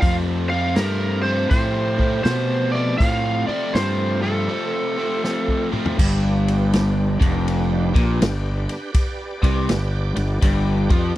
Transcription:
0.01 0.51 F2 loud
0.01 0.75 F2 medium
0.01 0.51 C3 medium
0.01 0.52 F3 medium
0.01 0.52 A3 medium
0.01 0.52 C4 loud
0.01 2.98 F4 medium
0.01 2.97 C5 medium
0.01 0.14 F5 medium
0.01 2.98 A5 medium
0.01 kick loud
0.01 open hi-hat soft
0.50 0.76 F2 medium
0.50 0.76 C3 medium
0.50 0.77 F3 medium
0.50 0.78 A3 medium
0.50 0.78 C4 medium
0.50 0.77 F5 medium
0.76 1.24 F2 medium
0.76 1.49 G2 medium
0.76 1.24 C3 medium
0.76 1.25 F3 medium
0.76 1.25 A3 medium
0.76 1.26 C4 medium
0.76 1.21 A#4 medium
0.76 snare medium
0.76 open hi-hat soft
1.23 1.50 F2 medium
1.23 1.50 C3 medium
1.23 1.50 F3 medium
1.23 1.51 A3 medium
1.23 1.51 C4 medium
1.23 1.49 C5 medium
1.50 1.96 F2 medium
1.50 2.24 A2 medium
1.50 1.98 C3 loud
1.50 1.98 F3 medium
1.50 1.98 A3 loud
1.50 1.99 C4 loud
1.50 2.21 C5 medium
1.50 kick loud
1.50 open hi-hat soft
1.98 2.23 F2 loud
1.98 2.24 C3 loud
1.98 2.24 F3 medium
1.98 2.24 A3 loud
1.98 2.24 C4 loud
1.98 kick medium
2.24 2.72 F2 medium
2.24 2.98 B2 medium
2.24 2.73 C3 medium
2.24 2.73 F3 medium
2.24 2.74 A3 medium
2.24 2.74 C4 loud
2.24 2.75 C5 medium
2.24 snare loud
2.24 open hi-hat soft
2.72 2.98 F2 medium
2.72 2.99 C3 medium
2.72 2.99 F3 medium
2.72 2.99 A3 medium
2.72 3.00 C4 loud
2.72 2.98 D5 medium
2.98 3.48 F2 medium
2.98 3.45 A2 medium
2.98 3.48 C3 medium
2.98 3.48 F3 medium
2.98 5.95 A3 medium
2.98 3.49 A3 loud
2.98 3.49 C4 medium
2.98 5.95 C4 medium
2.98 5.95 F4 medium
2.98 3.47 F5 medium
2.98 kick loud
2.98 open hi-hat medium
3.47 3.74 F2 medium
3.47 3.74 C3 medium
3.47 3.75 F3 medium
3.47 3.75 A3 medium
3.47 3.75 C4 medium
3.47 3.74 D5 medium
3.47 muted fingered electric bass stroke soft
3.74 4.22 F2 medium
3.74 4.47 G2 medium
3.74 4.22 C3 medium
3.74 4.22 F3 medium
3.74 4.23 A3 medium
3.74 4.23 C4 medium
3.74 4.22 C5 medium
3.74 snare medium
3.74 open hi-hat soft
4.22 4.47 F2 medium
4.22 4.48 C3 medium
4.22 4.48 F3 medium
4.22 4.48 A3 medium
4.22 4.49 C4 medium
4.22 5.67 A4 medium
4.48 4.96 F2 medium
4.48 4.96 C3 medium
4.48 4.97 F3 loud
4.48 4.97 A3 loud
4.48 4.98 C4 loud
4.97 5.22 F2 medium
4.97 5.23 C3 medium
4.97 5.23 F3 medium
4.97 5.23 A3 loud
4.97 5.24 C4 medium
5.23 5.70 F2 medium
5.23 5.71 C3 medium
5.23 5.71 F3 medium
5.23 5.71 A3 loud
5.23 5.72 C4 loud
5.23 snare medium
5.48 kick medium
5.72 5.96 F2 medium
5.72 5.96 C3 medium
5.72 5.97 F3 medium
5.72 5.97 A3 medium
5.72 5.97 C4 medium
5.72 mid tom medium
5.86 floor tom medium
5.98 7.17 G1 medium
5.98 7.19 G2 loud
5.98 8.92 D4 medium
5.98 8.91 G4 medium
5.98 8.91 B4 medium
5.98 kick loud
5.98 crash loud
6.48 ride medium
6.73 snare medium
6.73 ride medium
7.20 7.91 F1 medium
7.20 7.93 F2 loud
7.20 kick loud
7.20 ride medium
7.48 ride medium
7.95 8.19 A#1 loud
7.95 8.20 A#2 loud
7.95 kick loud
7.95 ride medium
8.21 8.66 G1 medium
8.21 8.59 G2 medium
8.21 snare loud
8.21 ride loud
8.69 ride medium
8.92 11.17 G4 medium
8.92 11.17 B4 medium
8.92 11.17 D5 medium
8.92 kick loud
8.92 ride loud
9.43 9.67 C2 loud
9.43 9.68 C3 loud
9.43 kick loud
9.43 ride medium
9.69 10.14 G1 medium
9.69 10.07 G2 medium
9.69 snare loud
9.69 ride loud
10.16 10.41 G1 medium
10.16 10.37 G2 medium
10.16 ride medium
10.42 10.87 G1 medium
10.42 10.89 G2 loud
10.42 kick loud
10.42 ride medium
10.90 11.14 F2 medium
10.90 11.16 F3 loud
10.90 kick loud
10.90 ride medium

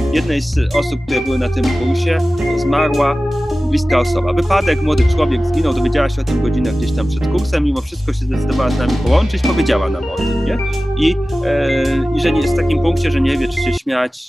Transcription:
0.00 0.11 C2 medium
0.00 0.14 G#3 medium
0.00 0.14 C#4 medium
0.00 0.14 F4 medium
0.15 1.05 A#1 medium
0.15 snare soft
0.15 open hi-hat soft
0.53 kick soft
0.71 0.90 F4 medium
0.71 closed hi-hat soft
1.08 1.18 A#1 soft
1.08 snare soft
1.12 1.68 G4 medium
1.26 1.79 F1 medium
1.26 open hi-hat soft
1.63 snare medium
1.63 ride medium
1.68 2.40 F4 medium
1.82 2.34 F2 medium
2.19 open hi-hat soft
2.38 3.46 A#1 medium
2.38 3.24 G#3 medium
2.38 3.25 C#4 medium
2.38 3.25 F4 medium
2.38 2.75 F4 medium
2.38 open hi-hat soft
2.78 3.53 G#4 loud
2.94 closed hi-hat soft
3.31 open hi-hat soft
3.49 4.57 F1 medium
3.49 3.89 D#4 medium
3.49 open hi-hat soft
3.90 4.46 F4 loud
4.05 closed hi-hat soft
4.42 4.61 G#4 medium
4.42 open hi-hat soft
4.60 5.68 F1 medium
4.60 5.00 G4 medium
4.60 open hi-hat soft
4.98 6.07 F4 medium
4.98 kick medium
4.98 ride medium
5.54 open hi-hat soft
5.71 6.61 G#1 medium
5.71 open hi-hat soft
6.27 7.14 D#3 medium
6.27 7.14 G#3 medium
6.27 7.14 C4 medium
6.27 closed hi-hat medium
6.64 6.82 C2 medium
6.64 open hi-hat soft
6.82 7.73 C2 medium
6.82 open hi-hat soft
7.21 7.37 D#3 medium
7.21 7.38 G#3 medium
7.21 7.38 C4 medium
7.38 closed hi-hat soft
7.76 7.86 C2 soft
7.76 open hi-hat soft
7.94 9.02 G#1 medium
7.94 open hi-hat soft
8.33 9.03 D#3 soft
8.33 9.04 G#3 medium
8.33 9.04 C4 medium
8.51 snare soft
8.69 snare medium
8.88 snare medium
9.06 9.96 C2 medium
9.06 kick medium
9.06 crash medium
9.44 9.61 G3 soft
9.44 9.61 A#3 soft
9.44 9.61 E4 medium
9.44 10.02 G4 loud
9.44 snare medium
9.44 ride medium
10.00 10.09 C2 soft
10.00 10.20 A#4 medium
10.17 11.25 G1 medium
10.17 10.52 G3 soft
10.17 10.52 A#3 medium
10.17 10.53 E4 medium
10.17 10.58 A#4 loud
10.17 open hi-hat soft
10.59 11.34 G4 medium
10.73 closed hi-hat medium
11.29 11.81 A#1 medium
11.29 11.68 F4 medium
11.29 open hi-hat soft
11.69 12.26 F4 medium
11.85 12.37 A1 medium
11.85 closed hi-hat soft
12.24 12.94 G#3 medium
12.24 12.94 C#4 medium
12.24 12.94 F4 medium
12.24 12.43 G#4 medium
12.41 13.31 F1 medium
12.41 13.50 F4 medium
12.41 open hi-hat soft
12.97 closed hi-hat medium
13.35 13.52 F#1 medium
13.35 open hi-hat soft
13.53 13.78 F1 medium
13.53 open hi-hat soft
13.57 13.78 F4 medium

